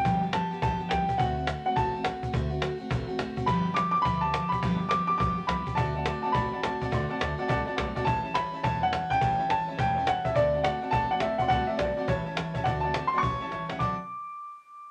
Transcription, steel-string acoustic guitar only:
X:1
M:4/4
L:1/8
Q:"Swing" 1/4=209
K:Dmix
V:1 name="Steel-string acoustic guitar"
[G,,D,=F,G,B,G] [F,G,B,G] [F,G,B,G] [F,G,B,G] [G,,D,F,G,B,G] [F,G,B,G] [F,G,B,G] [F,G,B,G] | [D,A,CF] [A,CF] [D,A,CF] [A,CF] [D,A,CF] [A,CF] [D,A,CF] [A,CF] | [D,A,CF] [A,CF] [D,A,CF] [A,CF] [D,A,CF] [A,CF] [D,A,CF] [A,CF] | [G,,D,=F,G,B,G] [F,G,B,G] [F,G,B,G] [F,G,B,G] [G,,D,F,G,B,G] [F,G,B,G] [F,G,B,G] [F,G,B,G] |
[G,,D,=F,G,B,G] [F,G,B,G] [F,G,B,G] [F,G,B,G] [G,,D,F,G,B,G] [F,G,B,G] [F,G,B,G] [F,G,B,G] | [D,A,CF] [A,CF] [D,A,CF] [A,CF] [D,A,CF] [A,CF] [D,A,CF] [A,CF] | [D,A,CF] [A,CF] [D,A,CF] [A,CF] [D,A,CF] [A,CF] [D,A,CF] [A,CF] | [A,,E,G,^CE] [G,CE] [E,G,CE] [G,CE] [A,,E,G,CE] [G,CE] [E,G,CE] [G,CE] |
[A,,E,G,^CE] [G,CE] [E,G,CE] [G,CE] [A,,E,G,CE] [G,CE] [E,G,CE] [G,CE] | [D,A,CF] [A,CF] [D,A,CF] [A,CF] [D,A,CF] [A,CF] [D,A,CF] [A,CF] | [D,A,CF] [A,CF] [D,A,CF] [A,CF] [A,,E,G,^CE] [G,CE] [E,G,CE] [G,CE] | [D,A,CF] [A,CF] [D,A,CF] [A,CF] [A,,E,G,^CE] [G,CE] [E,G,CE] [G,CE] |
[D,F,CDE] z6 z |]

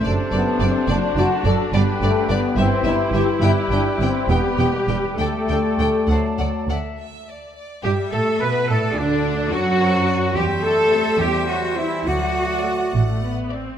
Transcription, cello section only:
X:1
M:6/8
L:1/8
Q:3/8=70
K:G
V:1 name="Cello section" clef=bass
F,, F,, F,, F,, F,, F,, | G,, G,, G,, G,, G,, G,, | G,, G,, G,, E,, E,, E,, | D,, D,, D,, D,, D,, D,, |
z3 G A B | A D2 F3 | G A2 G F E | F3 z3 |]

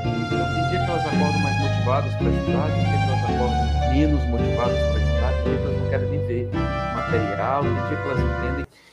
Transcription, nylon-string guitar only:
X:1
M:4/4
L:1/8
Q:1/4=111
K:Gphr
V:1 name="Nylon-string guitar"
[D,B,DF] [D,B,DF] z2 [E,_G,CEA] z3 | [_D,F,A,_DF] [D,F,A,DF] z2 [=D,=A,C^F] z3 | [=B,,D,G,=B,G] [B,,D,G,B,G] z2 [B,,D,G,B,G] z3 | [K:C] [C,E,G,DE] z [C,E,G,DE] z [G,B,F] z [G,B,F] z |]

